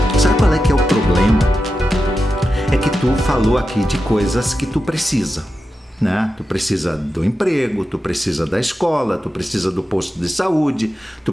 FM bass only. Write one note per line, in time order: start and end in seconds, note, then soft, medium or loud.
0.14 0.32 G1 loud
0.39 0.57 A1 loud
0.65 0.83 F#1 medium
1.03 1.12 G1 medium
1.15 1.25 E1 loud
1.29 1.37 F#1 loud
1.41 1.59 E1 loud
1.80 1.88 E1 loud
1.92 2.10 E1 loud
2.17 2.35 G1 medium
2.42 2.60 B1 loud
2.68 2.86 A1 medium
3.07 3.15 G1 medium
3.19 3.28 E1 loud
3.32 3.46 F#1 loud
3.44 3.62 E1 loud
3.83 3.96 E1 loud
3.95 4.13 G1 loud
4.20 4.38 A1 medium
4.46 4.64 B1 loud
4.71 4.89 G1 medium
5.10 5.18 A1 medium
5.22 5.31 E1 loud
5.35 5.44 F#1 medium
5.47 5.65 E1 loud
5.86 5.95 E1 medium
5.98 6.16 E1 loud
6.24 6.51 G1 medium
6.49 6.67 B1 loud
6.74 6.92 A1 medium
7.13 7.22 G1 medium
7.25 7.35 E1 loud
7.39 7.47 F#1 medium